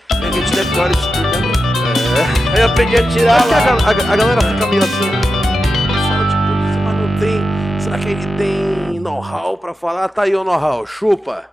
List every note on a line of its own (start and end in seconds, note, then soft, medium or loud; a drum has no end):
0.11 0.43 G1 medium
0.11 1.14 G2 medium
0.11 0.21 E5 medium
0.11 kick medium
0.11 closed hi-hat medium
0.22 0.32 D5 medium
0.32 0.74 F#4 medium
0.32 0.41 C5 medium
0.32 closed hi-hat medium
0.41 0.51 D2 medium
0.41 0.51 D5 medium
0.52 0.62 B4 medium
0.52 1.96 D5 medium
0.52 snare medium
0.52 closed hi-hat medium
0.62 0.80 D2 medium
0.62 0.72 D5 medium
0.72 1.55 G3 medium
0.72 1.53 F#4 soft
0.72 0.83 A4 medium
0.72 closed hi-hat medium
0.83 1.01 D2 medium
0.83 0.93 G4 medium
0.93 1.02 B4 medium
0.93 kick medium
0.93 closed hi-hat medium
1.03 1.13 D5 medium
1.13 1.31 G1 medium
1.13 1.35 G2 medium
1.13 1.24 F#5 medium
1.13 closed hi-hat soft
1.24 1.34 D5 medium
1.33 1.42 F#1 medium
1.33 1.55 A2 soft
1.33 1.44 G4 medium
1.33 closed hi-hat soft
1.43 1.54 B4 medium
1.53 1.72 B1 medium
1.53 2.96 B2 medium
1.53 1.64 E5 medium
1.53 kick medium
1.53 closed hi-hat medium
1.64 1.74 D5 medium
1.74 2.16 F#4 medium
1.74 1.85 C5 medium
1.74 closed hi-hat medium
1.85 2.03 B2 medium
1.85 1.95 D5 medium
1.95 2.06 B4 medium
1.95 3.38 B4 medium
1.95 snare medium
1.95 closed hi-hat medium
2.05 2.14 B1 medium
2.05 2.16 D5 medium
2.15 3.41 B3 medium
2.15 2.96 F#4 medium
2.15 2.25 A4 medium
2.15 snare soft
2.15 closed hi-hat soft
2.25 2.52 D2 medium
2.25 2.36 G4 medium
2.35 2.47 B4 medium
2.35 kick medium
2.35 closed hi-hat medium
2.47 2.56 D5 medium
2.56 2.74 A1 medium
2.56 2.67 F#5 medium
2.56 kick medium
2.56 closed hi-hat soft
2.67 2.77 D5 medium
2.76 2.95 B1 medium
2.76 2.95 F#3 soft
2.76 2.87 A4 medium
2.76 kick medium
2.76 closed hi-hat soft
2.87 2.98 B4 medium
2.97 3.29 E2 medium
2.97 4.39 E3 medium
2.97 3.08 E5 medium
2.97 kick medium
2.97 closed hi-hat medium
3.08 3.18 D5 medium
3.18 3.59 G4 medium
3.18 3.29 C5 medium
3.18 closed hi-hat soft
3.28 3.37 B1 medium
3.28 3.38 D5 medium
3.38 3.49 B4 medium
3.38 4.39 C5 medium
3.38 snare loud
3.38 closed hi-hat medium
3.49 3.67 B1 medium
3.49 3.60 D5 medium
3.59 5.00 G3 medium
3.59 4.61 G4 soft
3.59 3.71 A4 medium
3.59 closed hi-hat medium
3.70 3.87 B1 medium
3.70 3.80 G4 medium
3.79 3.89 B4 medium
3.79 kick medium
3.79 closed hi-hat medium
3.90 4.00 D5 medium
4.00 4.18 E2 medium
4.00 4.11 F#5 medium
4.00 closed hi-hat medium
4.11 4.21 D5 medium
4.20 4.29 D2 medium
4.20 4.39 B2 soft
4.20 4.32 G4 medium
4.20 closed hi-hat soft
4.31 4.42 B4 medium
4.40 5.83 G2 medium
4.40 4.59 G2 medium
4.40 4.52 E5 medium
4.40 kick loud
4.40 closed hi-hat medium
4.52 4.62 D5 medium
4.61 5.01 F#4 soft
4.61 4.72 C5 medium
4.61 closed hi-hat medium
4.72 4.90 G3 medium
4.72 4.83 D5 medium
4.81 4.93 B4 medium
4.81 5.82 C5 medium
4.81 snare medium
4.81 closed hi-hat medium
4.92 5.01 G2 medium
4.92 5.03 D5 medium
5.01 5.89 G3 medium
5.01 5.82 F#4 medium
5.01 5.13 A4 medium
5.01 closed hi-hat medium
5.13 5.39 B2 medium
5.13 5.23 G4 medium
5.23 5.34 B4 medium
5.23 kick medium
5.23 closed hi-hat medium
5.34 5.44 D5 medium
5.43 5.61 F#2 medium
5.43 5.54 F#5 medium
5.43 kick medium
5.43 closed hi-hat soft
5.54 5.65 D5 medium
5.63 5.82 B2 medium
5.63 5.84 D3 soft
5.63 5.75 G4 medium
5.63 kick medium
5.63 closed hi-hat soft
5.75 5.85 B4 medium
5.84 8.86 G1 medium
5.84 9.34 G2 soft
5.89 9.40 G3 soft
5.89 5.93 B4 medium
5.93 9.45 D4 soft
5.93 8.99 D5 medium
5.93 8.98 G5 medium
6.05 9.55 A4 soft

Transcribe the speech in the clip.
Tu vê que a gente decora isso tudo, né, mano? É. Aí eu aprendi a É tirar porque a, lá. a ga- a galera fica meio assim, ah, ele fala de polícia, mas não tem. Será que ele tem know-how pra falar? Tá aí o know-how, chupa.